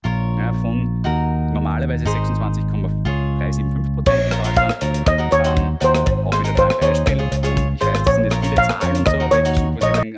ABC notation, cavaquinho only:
X:1
M:4/4
L:1/16
Q:1/4=120
K:Bbm
V:1 name="Cavaquinho"
[FBd]8 [EGB]8 | [EAc]8 [FAd]8 | z2 [FBd] [FBd]2 z [FBd]2 z [EGB] z [EGc]2 z [EGB]2 | z2 [EAc] [EAB]2 z [EAc]2 z [FAd] z [FAd]2 z [FAc]2 |
z2 [FBd] [FBd]2 z [FBd]2 z [EGB] z [EGd]2 z [EGd]2 |]